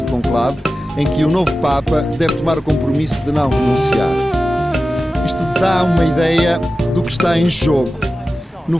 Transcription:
Already playing: fingered electric bass E1, tine electric piano C4 E4 G4 E5
0.08 kick, closed hi-hat
0.24 fingered electric bass F1, tine electric piano C4 F4 G#4 F5, kick, closed hi-hat
0.49 fingered electric bass G1, closed hi-hat
0.57 cross-stick
0.65 fingered electric bass G#1, tine electric piano C6, cross-stick, closed hi-hat
0.89 tine electric piano G#5, closed hi-hat
1.05 fingered electric bass F1, tine electric piano C4 F4 A4 D#5, kick, closed hi-hat
1.30 fingered electric bass A1, closed hi-hat
1.46 fingered electric bass A1, tine electric piano C4 F4 A4 F5, kick, cross-stick, closed hi-hat
1.71 kick, closed hi-hat
1.86 fingered electric bass A#1, tine electric piano A#2 D4 F4 A#4 F5, kick, closed hi-hat
2.13 fingered electric bass G1, closed hi-hat
2.21 cross-stick
2.28 fingered electric bass G#1, tine electric piano D4 F4 A#4 C5, cross-stick, closed hi-hat
2.54 closed hi-hat
2.69 fingered electric bass G1, tine electric piano G2 B3 F4 G4 D#5, kick, closed hi-hat
2.95 fingered electric bass A#1, closed hi-hat
3.10 fingered electric bass G1, tine electric piano F5, kick, snare
3.35 tine electric piano A#5, mid tom
3.44 floor tom
3.51 fingered electric bass C2, tine electric piano C3 C4 D#4 G4 D#5, tenor saxophone G4, kick, crash
3.77 fingered electric bass D2, closed hi-hat
3.91 fingered electric bass C2, tine electric piano C4 D#4 G4 A#4, cross-stick, closed hi-hat
4.18 cross-stick, closed hi-hat
4.32 fingered electric bass A#1, tine electric piano C4 D#4 G4 D#5, tenor saxophone F4, kick, closed hi-hat
4.58 fingered electric bass D2, closed hi-hat
4.72 fingered electric bass B1, tine electric piano C4 D#4 G4 D#5, tenor saxophone D#4, kick, cross-stick, closed hi-hat
4.99 kick, closed hi-hat
5.13 fingered electric bass C2, tine electric piano C3 C4 F4 A4 D#5, tenor saxophone F4, kick, closed hi-hat
5.40 fingered electric bass A#1, closed hi-hat
5.56 fingered electric bass A1, tine electric piano C4 F4 A4 D#5, cross-stick, closed hi-hat
5.80 tine electric piano D#5, closed hi-hat
5.97 fingered electric bass C2, tine electric piano C4 F4 A4 D5 F5, kick, closed hi-hat
6.22 tine electric piano G5, closed hi-hat
6.37 fingered electric bass A1, tine electric piano C4 F4 A4 D#5 A5, kick, cross-stick, closed hi-hat
6.63 tine electric piano A5, kick, closed hi-hat
6.79 fingered electric bass A#1, tine electric piano A#2 A#3 F4 G#4 D5, kick, closed hi-hat
7.04 fingered electric bass G1, closed hi-hat
7.12 cross-stick
7.20 fingered electric bass G#1, tine electric piano A#3 F4 G#4 C5, cross-stick, closed hi-hat
7.45 cross-stick, closed hi-hat
7.61 fingered electric bass A#1, tine electric piano A#3 F4 G#4 C5, kick, closed hi-hat
7.86 fingered electric bass G1, closed hi-hat
8.02 fingered electric bass B1, tine electric piano F5, kick, cross-stick, closed hi-hat
8.27 tine electric piano D5, kick, closed hi-hat

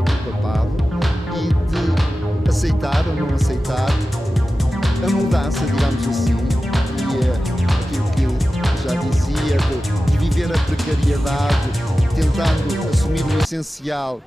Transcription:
Already playing: ambient pad F3 D#4 G#4
0.08 acid bass G2, kick, clap
0.20 acid bass F2
0.32 acid bass G#2
0.44 acid bass D#2
0.55 acid bass G#2, kick
0.67 acid bass F1
0.79 acid bass A#2, kick
0.91 acid bass F3
1.03 acid bass G2, kick, clap
1.15 acid bass F2
1.27 acid bass F3
1.39 acid bass F2
1.51 acid bass F2, kick
1.63 acid bass F1
1.74 acid bass A#2, clap
1.86 acid bass F2
1.98 acid bass G2, kick, clap
2.10 acid bass F2
2.22 acid bass G#2
2.34 acid bass D#2
2.46 acid bass G#2, kick
2.58 acid bass F1
2.70 acid bass G#3, kick
2.82 acid bass F3
2.93 acid bass F2, kick, clap
3.06 acid bass F2
3.17 acid bass F3
3.29 acid bass F2, kick
3.41 acid bass G2, ambient pad F3 A#3 G4, kick, closed hi-hat, maracas
3.53 acid bass G1, closed hi-hat
3.65 acid bass C3, open hi-hat, maracas
3.77 acid bass G2, closed hi-hat, maracas
3.88 acid bass G#2, kick, clap, closed hi-hat, maracas
4.01 acid bass G2, closed hi-hat, maracas
4.12 acid bass A#2, open hi-hat, maracas
4.25 acid bass F2, maracas
4.36 acid bass A#2, kick, closed hi-hat, maracas
4.48 acid bass G1, closed hi-hat
4.60 acid bass C3, kick, open hi-hat, maracas
4.71 acid bass G3, closed hi-hat, maracas
4.83 acid bass G#2, kick, clap, closed hi-hat, maracas
4.95 acid bass G2, closed hi-hat, maracas
5.08 acid bass G3, open hi-hat, maracas
5.20 acid bass G2, closed hi-hat, maracas
5.31 acid bass G2, kick, closed hi-hat, maracas
5.43 acid bass G1, closed hi-hat
5.55 acid bass C3, clap, open hi-hat, maracas
5.67 acid bass G2, closed hi-hat, maracas
5.79 acid bass G#2, kick, clap, closed hi-hat, maracas
5.91 acid bass G2, closed hi-hat, maracas
6.03 acid bass A#2, open hi-hat, maracas
6.15 acid bass F2, closed hi-hat, maracas
6.27 acid bass A#2, kick, closed hi-hat, maracas
6.39 acid bass G1, closed hi-hat
6.50 acid bass C3, kick, open hi-hat, maracas
6.63 acid bass G3, closed hi-hat, maracas
6.74 acid bass G#2, kick, clap, closed hi-hat, maracas
6.86 acid bass G2, closed hi-hat, maracas
6.98 acid bass G3, open hi-hat, maracas
7.09 acid bass G2, closed hi-hat, maracas
7.22 acid bass F2, ambient pad D#4 G#4, kick, closed hi-hat, maracas
7.34 acid bass F1, closed hi-hat
7.45 acid bass A#2, open hi-hat, maracas
7.58 acid bass F2, closed hi-hat, maracas
7.69 acid bass G2, kick, clap, closed hi-hat, maracas
7.81 acid bass F2, closed hi-hat, maracas
7.93 acid bass G#2, open hi-hat, maracas
8.06 acid bass D#2, maracas
8.17 acid bass G#2, kick, closed hi-hat, maracas
8.29 acid bass F1, closed hi-hat
8.40 acid bass A#2, kick, open hi-hat, maracas
8.53 acid bass F3, closed hi-hat, maracas
8.65 acid bass G2, kick, clap, closed hi-hat, maracas
8.77 acid bass F2, closed hi-hat, maracas
8.89 acid bass F3, open hi-hat, maracas
9.01 acid bass F2, closed hi-hat, maracas
9.12 acid bass F2, ambient pad D4, kick, closed hi-hat, maracas
9.24 acid bass F1, closed hi-hat, maracas
9.36 acid bass A#2, clap, open hi-hat, maracas
9.48 acid bass F2, closed hi-hat, maracas
9.60 acid bass G2, kick, clap, closed hi-hat, maracas
9.72 acid bass F2, closed hi-hat, maracas
9.84 acid bass G#2, open hi-hat, maracas
9.96 acid bass D#2, closed hi-hat, maracas
10.08 acid bass G#2, kick, closed hi-hat, maracas
10.20 acid bass F1, closed hi-hat, maracas
10.31 acid bass F2, kick, open hi-hat, maracas
10.44 acid bass F3, closed hi-hat, maracas
10.55 acid bass F2, kick, clap, closed hi-hat, maracas
10.67 acid bass F2, closed hi-hat, maracas
10.79 acid bass F2, snare, open hi-hat, maracas
10.91 acid bass C3, kick, closed hi-hat, maracas
11.03 acid bass G2, ambient pad G3 F4 A#4, kick, closed hi-hat, ride, crash, maracas
11.15 acid bass G1, closed hi-hat
11.26 acid bass C3, open hi-hat, ride, maracas
11.39 acid bass G2, closed hi-hat, maracas
11.51 acid bass G#2, kick, clap, closed hi-hat, ride, maracas
11.62 acid bass G2, closed hi-hat, maracas
11.74 acid bass A#2, open hi-hat, ride, maracas
11.86 acid bass F2, maracas
11.98 acid bass A#2, kick, closed hi-hat, ride, maracas
12.10 acid bass G1, closed hi-hat
12.22 acid bass C3, kick, open hi-hat, ride, maracas
12.34 acid bass G3, closed hi-hat, maracas
12.46 acid bass G#2, kick, clap, closed hi-hat, ride, maracas
12.57 acid bass G2, closed hi-hat, maracas
12.70 acid bass G3, open hi-hat, ride, maracas
12.81 acid bass G2, closed hi-hat, maracas
12.93 acid bass G2, kick, closed hi-hat, ride, maracas
13.05 acid bass G1, closed hi-hat
13.17 acid bass C3, open hi-hat, ride, maracas
13.29 acid bass G2, clap, closed hi-hat, maracas
13.41 acid bass G#2, kick, clap, closed hi-hat, ride, maracas

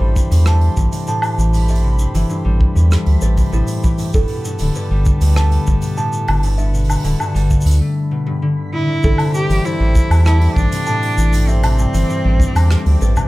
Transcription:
Already playing: harp G2 E3 A3, harmonium A3 G4 C5, music box C5, synth texture B5
0.00 analog synth bass A1, harp G3
0.16 kick, shaker
0.31 analog synth bass E2, harp G2, open hi-hat, shaker
0.46 harp A3, music box A5, cross-stick, shaker
0.61 open hi-hat
0.76 analog synth bass A1, harp G2, kick, shaker
0.92 harp C3, open hi-hat, shaker
1.07 harp A2, music box A5, shaker
1.22 open hi-hat, low woodblock, shaker
1.38 analog synth bass A1, harp E3, shaker
1.53 harp G2, open hi-hat, shaker
1.68 harp G2, music box E5, shaker
1.75 open hi-hat
1.84 harp C3
1.99 harp G2, shaker
2.14 analog synth bass G1, harp E3, open hi-hat, shaker
2.30 harp G2, shaker
2.45 analog synth bass A1, harp G3
2.61 kick
2.75 analog synth bass E2, harp G2, shaker
2.91 harp A3, cross-stick, shaker
3.06 analog synth bass D2, open hi-hat
3.21 analog synth bass A1, harp G2, music box B4, shaker
3.37 harp C3, kick, open hi-hat, shaker
3.52 analog synth bass A1, harp A2, music box E4, shaker
3.67 open hi-hat, shaker
3.83 harp E3, kick, shaker
3.98 harp G2, open hi-hat, shaker
4.14 analog synth bass G1, harp G2, harmonium B3 A4, music box A4, kick, shaker
4.28 harp B2, open hi-hat
4.44 harp G2, shaker
4.59 analog synth bass D1, harp D3, open hi-hat, shaker
4.75 harp G2, music box B4, shaker
4.90 analog synth bass G1, harp G3
5.06 kick, shaker
5.21 analog synth bass D2, harp G2, open hi-hat, shaker
5.36 harp A3, music box A5, cross-stick, shaker
5.52 open hi-hat
5.66 analog synth bass G1, harp G2, kick, shaker
5.82 harp B2, open hi-hat, shaker
5.97 harp A2, music box A5, shaker
6.13 shaker
6.28 analog synth bass G1, harp D3, open hi-hat, low woodblock
6.43 harp G2, open hi-hat, shaker
6.58 harp G2, harmonium F#4, music box E5, shaker
6.74 harp B2, open hi-hat, shaker
6.79 open hi-hat
6.84 open hi-hat
6.89 harp G2, open hi-hat, low woodblock, shaker
6.95 open hi-hat
7.00 open hi-hat
7.04 analog synth bass D1, harp D3, open hi-hat, shaker
7.19 harp G2, low woodblock, shaker
7.34 analog synth bass G1, harp G3, open hi-hat, shaker
7.51 kick, shaker
7.61 shaker
7.65 analog synth bass D2, harp G2, open hi-hat, shaker
7.71 shaker
7.81 harp A3
8.11 harp B2
8.26 harp G2
8.42 harp D3
8.72 harp A2, cello E4
8.88 harp D3
9.03 analog synth bass A1, harp G2, harmonium G3 A3 C4, music box A4, synth texture D6, kick, shaker
9.18 harp C3, open hi-hat, low woodblock
9.34 harp G2, cello G4, shaker
9.49 analog synth bass G1, harp E3, open hi-hat, shaker
9.64 harp G2, cello E4, music box C5, shaker
9.80 analog synth bass A1, harp G3
9.95 kick, shaker
10.10 analog synth bass E2, harp G2, open hi-hat, low woodblock, shaker
10.25 harp A3, cello E4, music box A5, cross-stick, shaker
10.41 open hi-hat
10.56 analog synth bass A1, harp G2, cello D4, kick, shaker
10.71 harp C3, open hi-hat, shaker
10.86 harp A2, music box A5, shaker
11.03 open hi-hat
11.17 analog synth bass A1, harp E3, shaker
11.33 harp G2, open hi-hat, shaker
11.47 harp G2, cello C4, music box E5, shaker
11.63 harp C3, open hi-hat, low woodblock
11.78 harp G2, shaker
11.94 analog synth bass G1, harp E3, open hi-hat, shaker
12.09 harp G2, shaker
12.24 analog synth bass A1, harp G3
12.40 kick, shaker
12.55 analog synth bass E2, harp G2, open hi-hat, low woodblock, shaker
12.70 harp A3, cross-stick, shaker
12.86 analog synth bass D2, open hi-hat
13.00 analog synth bass A1, harp G2, music box B4, shaker
13.16 harp C3, kick, low woodblock, shaker

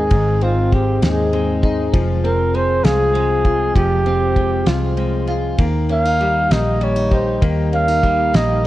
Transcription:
Already playing: fingered electric bass D#2, clean electric guitar G#2 G#3 C4 D#4, steel-string acoustic guitar D#3 G#3 C4 G#4, flugelhorn G#4
0.11 fingered electric bass G#1, clean electric guitar G#2, steel-string acoustic guitar D#3, kick, ride
0.41 steel-string acoustic guitar C4, clean electric guitar C4, flugelhorn F4, ride
0.72 clean electric guitar G#3, flugelhorn G4, kick, ride
1.02 fingered electric bass D#2, steel-string acoustic guitar G#3, clean electric guitar D#4, flugelhorn G#4, snare, ride
1.33 clean electric guitar G#3, steel-string acoustic guitar C4, ride
1.63 clean electric guitar D#4, steel-string acoustic guitar G#4, kick, ride
1.93 fingered electric bass F1, clean electric guitar F3, steel-string acoustic guitar F3, kick, ride
2.24 steel-string acoustic guitar C4, clean electric guitar C4, flugelhorn A#4, ride
2.54 clean electric guitar G#3, steel-string acoustic guitar G#4, flugelhorn C5, ride
2.84 fingered electric bass C2, steel-string acoustic guitar G#3, clean electric guitar F4, flugelhorn G#4, snare, ride
3.14 clean electric guitar G#3, steel-string acoustic guitar C4, ride
3.45 clean electric guitar F4, kick, ride
3.76 fingered electric bass F1, steel-string acoustic guitar F3, clean electric guitar F3, flugelhorn G4, kick, ride
4.06 steel-string acoustic guitar C4, clean electric guitar C4, ride
4.36 clean electric guitar G#3, kick, ride
4.66 fingered electric bass C2, steel-string acoustic guitar G#3, clean electric guitar F4, flugelhorn F4, snare, ride
4.97 clean electric guitar G#3, steel-string acoustic guitar C4, ride
5.27 clean electric guitar F4, steel-string acoustic guitar G#4, ride
5.58 fingered electric bass D#2, clean electric guitar D#3, steel-string acoustic guitar A#3, kick, ride
5.89 clean electric guitar A#3, steel-string acoustic guitar C#4, flugelhorn F5, ride
6.05 steel-string acoustic guitar D#4
6.20 clean electric guitar G3, steel-string acoustic guitar G4, ride
6.50 fingered electric bass A#1, steel-string acoustic guitar A#3, clean electric guitar D#4, flugelhorn D#5, snare, ride
6.81 clean electric guitar G3, steel-string acoustic guitar C#4, flugelhorn C#5, ride
6.96 steel-string acoustic guitar D#4
7.11 clean electric guitar D#4, steel-string acoustic guitar G4, flugelhorn C5, kick, ride
7.42 fingered electric bass D#2, clean electric guitar D#3, steel-string acoustic guitar A#3, kick, ride
7.73 clean electric guitar A#3, steel-string acoustic guitar C#4, flugelhorn F5, ride
7.88 steel-string acoustic guitar D#4
8.03 clean electric guitar G3, steel-string acoustic guitar G4, kick, ride
8.33 fingered electric bass A#1, steel-string acoustic guitar A#3, clean electric guitar D#4, flugelhorn D#5, snare, ride

